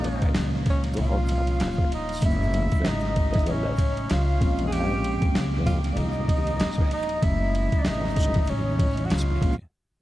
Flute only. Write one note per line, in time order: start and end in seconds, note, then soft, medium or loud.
0.00 0.32 D#5 medium
0.69 0.76 C#5 medium
1.00 1.89 F5 medium
1.93 2.21 D#5 medium
2.24 2.88 E5 medium
2.87 3.50 D#5 medium
3.49 4.12 C#5 medium
4.10 4.66 F5 medium
4.67 4.74 G#5 medium
4.72 5.35 G5 medium
5.66 5.72 F5 medium
5.93 6.00 D5 medium
5.98 6.91 D#5 medium
6.92 7.25 D#5 medium
7.23 7.80 E5 medium
7.78 7.88 D5 medium
7.87 8.51 D#5 medium
8.49 9.07 C#5 medium
9.06 9.13 F#5 medium
9.11 9.59 F5 medium